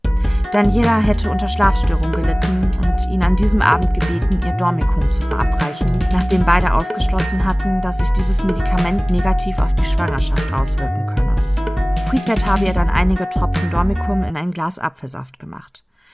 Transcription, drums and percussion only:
0.05 kick, closed hi-hat
0.24 kick, closed hi-hat
0.44 closed hi-hat
0.54 cross-stick
0.64 kick, closed hi-hat
0.84 cross-stick, snare, clap, closed hi-hat
1.04 kick, closed hi-hat
1.14 closed hi-hat
1.24 closed hi-hat
1.64 kick, closed hi-hat
1.83 kick, open hi-hat
2.03 closed hi-hat
2.13 cross-stick
2.23 kick
2.43 cross-stick, snare, clap, closed hi-hat
2.63 kick, closed hi-hat
2.73 closed hi-hat
2.83 kick, closed hi-hat
3.03 closed hi-hat
3.23 kick, closed hi-hat
3.42 kick, closed hi-hat
3.62 closed hi-hat
3.72 cross-stick
3.82 kick, closed hi-hat
4.02 cross-stick, snare, clap, closed hi-hat
4.22 kick, closed hi-hat
4.32 closed hi-hat
4.42 closed hi-hat
4.81 kick, closed hi-hat
5.01 kick, open hi-hat
5.21 closed hi-hat
5.31 cross-stick
5.41 kick
5.61 snare, clap, closed hi-hat
5.81 kick, closed hi-hat
5.87 closed hi-hat
5.94 closed hi-hat
6.01 kick, snare, closed hi-hat
6.11 snare, closed hi-hat
6.21 snare, closed hi-hat
6.31 snare
6.40 kick, closed hi-hat
6.60 kick, closed hi-hat
6.80 closed hi-hat
6.90 cross-stick
7.00 kick, closed hi-hat
7.20 cross-stick, snare, clap, closed hi-hat
7.40 kick, closed hi-hat
7.50 closed hi-hat
7.60 closed hi-hat
7.99 kick, closed hi-hat
8.19 kick, open hi-hat
8.39 closed hi-hat
8.49 cross-stick
8.59 kick
8.79 cross-stick, snare, clap, closed hi-hat
8.99 kick, closed hi-hat
9.09 closed hi-hat
9.19 kick, closed hi-hat
9.39 closed hi-hat
9.58 kick, closed hi-hat
9.78 kick, closed hi-hat
9.98 closed hi-hat
10.08 cross-stick
10.18 kick, closed hi-hat
10.38 cross-stick, snare, clap, closed hi-hat
10.58 kick, closed hi-hat
10.68 closed hi-hat
10.78 closed hi-hat
11.17 kick, closed hi-hat
11.37 kick, open hi-hat
11.57 closed hi-hat
11.67 cross-stick
11.77 kick
11.97 snare, closed hi-hat
12.07 snare
12.17 snare, closed hi-hat
12.23 snare, closed hi-hat
12.30 closed hi-hat
12.36 kick, snare, closed hi-hat
12.46 snare, closed hi-hat
12.56 snare, closed hi-hat
12.66 snare
12.76 kick
12.96 kick
13.36 kick
13.56 snare, clap
13.76 kick

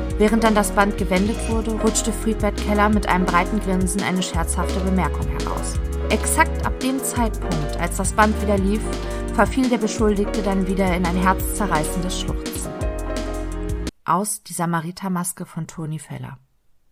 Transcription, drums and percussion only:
0.10 kick, closed hi-hat
0.20 shaker
0.28 closed hi-hat, shaker
0.46 snare, closed hi-hat
0.55 snare, closed hi-hat, shaker
0.63 open hi-hat, shaker
0.73 closed hi-hat
0.81 closed hi-hat
0.91 closed hi-hat, shaker
0.99 kick, closed hi-hat, shaker
1.16 snare, closed hi-hat
1.26 kick, snare, closed hi-hat
1.34 closed hi-hat, shaker
1.52 kick, closed hi-hat
1.61 shaker
1.69 closed hi-hat, shaker
1.87 snare, closed hi-hat
1.96 snare, shaker
2.05 closed hi-hat, shaker
2.14 closed hi-hat
2.22 closed hi-hat
2.32 closed hi-hat, shaker
2.40 kick, closed hi-hat, shaker
2.58 snare, closed hi-hat
2.67 closed hi-hat
2.75 closed hi-hat, shaker
2.93 kick, closed hi-hat
3.03 shaker
3.11 closed hi-hat, shaker
3.28 snare, closed hi-hat
3.38 snare, shaker
3.46 open hi-hat, shaker
3.55 closed hi-hat
3.63 closed hi-hat
3.73 closed hi-hat, shaker
3.81 kick, closed hi-hat, shaker
3.99 snare, closed hi-hat
4.08 closed hi-hat
4.16 closed hi-hat, shaker
4.34 kick, closed hi-hat
4.43 shaker
4.52 closed hi-hat, shaker
4.69 snare, closed hi-hat
4.79 snare, shaker
4.87 closed hi-hat, shaker
4.96 closed hi-hat
5.04 closed hi-hat
5.14 closed hi-hat, shaker
5.22 kick, closed hi-hat, shaker
5.40 snare, closed hi-hat
5.49 closed hi-hat
5.57 closed hi-hat, shaker
5.75 kick, closed hi-hat
5.85 shaker
5.93 closed hi-hat, shaker
6.10 snare, closed hi-hat
6.20 snare, shaker
6.28 open hi-hat, shaker
6.38 closed hi-hat
6.46 closed hi-hat
6.55 closed hi-hat, shaker
6.63 kick, closed hi-hat, shaker
6.81 snare, closed hi-hat
6.91 closed hi-hat
6.99 closed hi-hat, shaker
7.16 kick, closed hi-hat
7.26 shaker
7.34 closed hi-hat, shaker
7.52 snare, closed hi-hat
7.61 snare, shaker
7.69 closed hi-hat, shaker
7.79 closed hi-hat
7.87 closed hi-hat
7.96 closed hi-hat, shaker
8.04 kick, closed hi-hat, shaker
8.22 snare, closed hi-hat
8.32 closed hi-hat
8.40 closed hi-hat, shaker
8.58 kick, closed hi-hat
8.67 shaker
8.75 closed hi-hat, shaker
8.93 snare, closed hi-hat
9.02 snare, shaker
9.11 open hi-hat, shaker
9.20 closed hi-hat
9.28 closed hi-hat
9.38 closed hi-hat, shaker
9.46 kick, closed hi-hat, shaker
9.64 snare, closed hi-hat
9.73 closed hi-hat
9.81 closed hi-hat, shaker
9.99 kick, closed hi-hat
10.08 shaker
10.16 closed hi-hat, shaker
10.34 snare, closed hi-hat
10.44 snare, shaker
10.52 closed hi-hat, shaker
10.61 closed hi-hat
10.69 closed hi-hat
10.79 closed hi-hat, shaker
10.87 kick, closed hi-hat, shaker
11.05 snare, closed hi-hat
11.14 closed hi-hat
11.22 closed hi-hat, shaker
11.40 kick, closed hi-hat
11.49 shaker
11.58 closed hi-hat, shaker
11.75 snare, closed hi-hat
11.85 snare, closed hi-hat, shaker
11.93 open hi-hat, shaker
12.02 closed hi-hat
12.10 closed hi-hat
12.20 closed hi-hat, shaker
12.28 kick, closed hi-hat, shaker
12.46 snare, closed hi-hat
12.55 kick, snare, closed hi-hat
12.64 closed hi-hat, shaker
12.81 kick, closed hi-hat
12.99 closed hi-hat, shaker
13.16 snare, closed hi-hat
13.26 closed hi-hat
13.34 open hi-hat, shaker
13.52 closed hi-hat
13.69 kick, closed hi-hat, shaker

